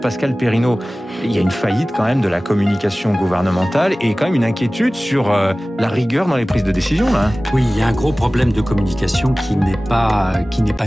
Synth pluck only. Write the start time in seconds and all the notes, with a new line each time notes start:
Already playing: G#5
1.47 F5
1.70 F#5
1.94 G#5
2.67 F5
3.14 G#5
3.62 A#5
5.30 G#5
5.78 F5
6.51 D#5
6.98 F#5
7.46 G#5
9.15 F5
9.38 F#5
9.62 G#5
10.35 F5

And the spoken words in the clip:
Pascal Perrineau, il y a une faillite quand même de la communication gouvernementale et quand même une inquiétude sur euh, la rigueur dans les prises de décision. Là. Oui, il y a un gros problème de communication qui n'est pas qui n'est pas